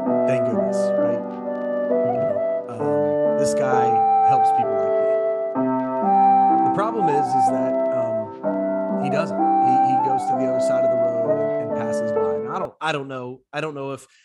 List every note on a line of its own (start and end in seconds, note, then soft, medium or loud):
0.06 2.76 B2 medium
0.06 0.50 E5 medium
0.52 2.30 G3 soft
0.52 0.60 D5 medium
0.59 0.70 E5 medium
0.68 1.19 D5 medium
0.98 2.76 D4 soft
1.45 1.93 D5 medium
1.89 2.77 B3 soft
1.89 2.11 E5 medium
2.09 2.16 F#5 soft
2.14 2.31 E5 medium
2.30 2.38 D5 medium
2.36 2.58 E5 medium
2.79 5.52 D3 medium
2.84 3.73 D5 medium
3.25 5.05 A3 soft
3.71 5.53 A4 soft
3.71 4.64 G5 medium
4.63 5.54 G4 soft
4.63 5.56 E5 medium
5.55 8.40 C3 medium
5.55 6.05 E5 medium
6.02 7.92 G3 soft
6.02 6.71 G5 medium
6.49 8.40 E4 soft
6.99 7.10 G5 medium
7.09 7.15 A5 soft
7.14 7.27 G5 medium
7.26 7.33 F#5 medium
7.31 7.50 G5 medium
7.47 9.35 C4 soft
7.47 8.21 E5 medium
8.43 11.21 G2 medium
8.43 9.03 E5 medium
8.89 10.75 G3 soft
9.02 9.13 F#5 medium
9.11 9.20 E5 medium
9.18 9.32 D5 medium
9.30 9.40 E5 medium
9.38 11.21 E4 soft
9.38 10.01 G5 medium
9.99 10.10 A5 medium
10.09 10.19 G5 medium
10.18 10.28 F#5 medium
10.27 10.37 G5 medium
10.32 11.22 C4 soft
10.32 11.26 E5 medium
11.24 12.65 D3 medium
11.24 11.73 E5 medium
11.70 12.65 A3 soft
11.70 12.36 D5 medium
12.16 12.65 A4 medium
12.62 12.65 D5 medium